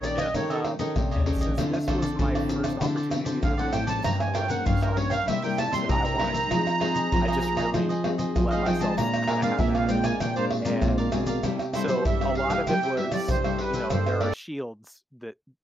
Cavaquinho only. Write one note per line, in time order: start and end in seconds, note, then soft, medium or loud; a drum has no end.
0.00 0.18 G4 soft
0.00 0.17 C#5 medium
0.00 0.16 D#5 medium
0.18 0.34 G4 medium
0.18 0.33 C#5 medium
0.18 0.33 D#5 medium
0.35 0.49 D#4 soft
0.35 0.49 G4 soft
0.35 0.49 C#5 soft
0.35 0.49 D#5 soft
0.50 0.64 G4 medium
0.50 0.64 C#5 medium
0.50 0.64 D#5 medium
0.64 muted cavaquinho stroke soft
0.79 1.11 G4 soft
0.79 1.10 C#5 medium
0.79 1.10 D#5 medium
1.11 1.25 G4 medium
1.11 1.26 C#5 medium
1.11 1.26 D#5 medium
1.26 1.41 D#4 medium
1.26 1.41 G4 medium
1.26 1.41 C#5 medium
1.26 1.40 D#5 medium
1.41 1.57 G4 medium
1.41 1.56 C#5 medium
1.41 1.56 D#5 medium
1.58 1.72 F4 soft
1.58 1.73 A4 soft
1.58 1.73 C5 soft
1.58 1.73 D5 soft
1.74 muted cavaquinho stroke soft
1.88 2.02 F4 medium
1.88 2.03 A4 medium
1.88 2.02 C5 medium
1.88 2.01 D5 medium
2.02 2.18 A4 medium
2.02 2.18 C5 medium
2.02 2.17 D5 medium
2.19 2.33 F4 soft
2.19 2.34 A4 soft
2.19 2.34 C5 medium
2.19 2.34 D5 medium
2.35 2.64 A4 soft
2.35 2.63 C5 medium
2.35 2.62 D5 medium
2.63 2.80 A4 medium
2.63 2.79 C5 medium
2.63 2.79 D5 medium
2.80 2.95 F4 soft
2.80 2.95 A4 soft
2.80 2.95 C5 soft
2.80 2.95 D5 medium
2.96 3.09 A4 medium
2.96 3.09 C5 medium
2.96 3.09 D5 medium
3.10 muted cavaquinho stroke soft
3.25 3.57 A4 soft
3.25 3.56 C5 medium
3.25 3.56 D5 medium
3.58 3.72 A4 medium
3.58 3.73 C5 medium
3.58 3.72 D5 medium
3.73 3.87 F4 soft
3.73 3.87 A4 medium
3.73 3.87 C5 medium
3.73 3.86 D5 medium
3.87 4.03 A4 medium
3.87 4.03 C5 medium
3.87 4.02 D5 medium
4.04 4.18 F4 soft
4.04 4.19 A#4 soft
4.04 4.19 C#5 soft
4.04 4.19 G5 soft
4.20 muted cavaquinho stroke soft
4.34 4.49 F4 medium
4.34 4.48 A#4 medium
4.34 4.48 C#5 medium
4.34 4.47 G5 medium
4.48 4.64 A#4 medium
4.48 4.64 C#5 medium
4.48 4.64 G5 medium
4.65 4.80 F4 medium
4.65 4.80 A#4 medium
4.65 4.80 C#5 medium
4.65 4.80 G5 medium
4.81 5.11 A#4 medium
4.81 5.09 C#5 medium
4.81 5.09 G5 medium
5.10 5.26 A#4 medium
5.10 5.26 C#5 medium
5.10 5.25 G5 medium
5.26 5.41 E4 soft
5.26 5.41 A#4 soft
5.26 5.42 C5 medium
5.26 5.41 E5 soft
5.42 5.57 A#4 medium
5.42 5.57 C5 medium
5.42 5.57 E5 medium
5.57 muted cavaquinho stroke soft
5.71 6.03 A#4 soft
5.71 6.03 C5 medium
5.71 6.02 E5 medium
6.04 6.18 A#4 medium
6.04 6.19 C5 medium
6.04 6.19 E5 medium
6.19 6.33 E4 medium
6.19 6.34 A#4 medium
6.19 6.33 C5 medium
6.19 6.32 E5 medium
6.33 6.49 A#4 medium
6.33 6.49 C5 medium
6.33 6.49 E5 medium
6.50 6.65 F4 soft
6.50 6.65 G#4 soft
6.50 6.65 C5 medium
6.50 6.66 D#5 medium
6.66 muted cavaquinho stroke soft
6.80 6.95 F4 medium
6.80 6.95 G#4 medium
6.80 6.94 C5 medium
6.80 6.93 D#5 medium
6.94 7.11 G#4 medium
6.94 7.10 C5 medium
6.94 7.10 D#5 medium
7.12 7.26 F4 soft
7.12 7.26 G#4 medium
7.12 7.27 C5 medium
7.12 7.26 D#5 medium
7.28 7.57 G#4 medium
7.28 7.56 C5 medium
7.28 7.55 D#5 medium
7.56 7.72 G#4 medium
7.56 7.72 C5 medium
7.56 7.72 D#5 medium
7.74 7.88 F4 soft
7.74 7.88 G#4 soft
7.74 7.89 C5 medium
7.74 7.88 D#5 soft
7.89 8.03 G#4 medium
7.89 8.03 C5 medium
7.89 8.03 D#5 medium
8.04 muted cavaquinho stroke soft
8.18 8.50 G#4 soft
8.18 8.49 C5 medium
8.18 8.49 D#5 medium
8.51 8.65 G#4 medium
8.51 8.65 C5 medium
8.51 8.65 D#5 medium
8.65 8.80 F4 medium
8.65 8.80 G#4 medium
8.65 8.80 C5 medium
8.65 8.79 D#5 medium
8.80 8.96 G#4 medium
8.80 8.96 C5 medium
8.80 8.95 D#5 medium
8.97 9.11 G#4 soft
8.97 9.11 A#4 medium
8.97 9.12 D5 medium
8.97 9.12 F5 soft
9.13 muted cavaquinho stroke soft
9.27 9.42 G#4 medium
9.27 9.42 A#4 medium
9.27 9.41 D5 medium
9.27 9.42 F5 medium
9.42 9.58 A#4 medium
9.42 9.57 D5 medium
9.42 9.57 F5 medium
9.59 9.73 G#4 medium
9.59 9.73 A#4 soft
9.59 9.73 D5 medium
9.59 9.74 F5 medium
9.74 10.04 A#4 medium
9.74 10.02 D5 medium
9.74 10.03 F5 medium
10.04 10.19 A#4 medium
10.04 10.19 D5 medium
10.04 10.19 F5 medium
10.21 10.35 G#4 soft
10.21 10.35 A#4 medium
10.21 10.35 D5 medium
10.21 10.35 F5 soft
10.36 10.50 A#4 medium
10.36 10.50 D5 medium
10.36 10.50 F5 medium
10.51 muted cavaquinho stroke soft
10.65 10.96 A#4 medium
10.65 10.95 D5 medium
10.65 10.96 F5 medium
10.98 11.11 A#4 medium
10.98 11.12 D5 medium
10.98 11.12 F5 medium
11.12 11.26 G#4 medium
11.12 11.27 A#4 medium
11.12 11.26 D5 medium
11.12 11.27 F5 medium
11.27 11.43 A#4 medium
11.27 11.42 D5 medium
11.27 11.42 F5 medium
11.44 11.58 E4 soft
11.44 11.58 A4 soft
11.44 11.59 C5 medium
11.44 11.59 E5 soft
11.61 muted cavaquinho stroke soft
11.74 11.89 E4 medium
11.74 11.89 A4 medium
11.74 11.89 C5 medium
11.74 11.88 E5 medium
11.89 12.05 A4 medium
11.89 12.04 C5 medium
11.89 12.04 E5 medium
12.06 12.20 E4 soft
12.06 12.20 A4 soft
12.06 12.20 C5 medium
12.06 12.20 E5 soft
12.21 12.51 A4 medium
12.21 12.50 C5 medium
12.21 12.49 E5 medium
12.50 12.66 A4 medium
12.50 12.66 C5 medium
12.50 12.65 E5 medium
12.67 12.81 E4 soft
12.67 12.82 A4 soft
12.67 12.82 C5 soft
12.67 12.82 E5 soft
12.83 12.97 A4 medium
12.83 12.97 C5 medium
12.83 12.97 E5 medium
12.98 muted cavaquinho stroke soft
13.12 13.44 A4 soft
13.12 13.43 C5 soft
13.12 13.43 E5 medium
13.45 13.59 A4 medium
13.45 13.59 C5 medium
13.45 13.59 E5 medium
13.60 13.74 E4 soft
13.60 13.74 A4 soft
13.60 13.74 C5 soft
13.60 13.73 E5 soft
13.74 13.90 A4 medium
13.74 13.90 C5 medium
13.74 13.89 E5 medium
13.91 14.05 G4 soft
13.91 14.05 A#4 soft
13.91 14.05 D5 soft
13.91 14.06 F5 soft
14.06 muted cavaquinho stroke soft
14.20 14.34 G4 medium
14.20 14.34 A#4 medium
14.20 14.34 D5 medium
14.20 14.34 F5 medium